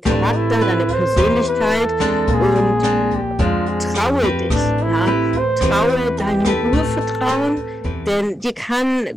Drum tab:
HH |xxxxxxxx|xxxxxxxx|xxxxxxxx|xxxxxxxx|
SD |r---r--r|--r---r-|r---r--r|--r---r-|
BD |o--oo--o|o--oo--o|o--oo--o|o--oo--o|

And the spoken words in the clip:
Charakter, deine Persönlichkeit und traue dich, ja, traue deinem Urvertrauen, denn dir kann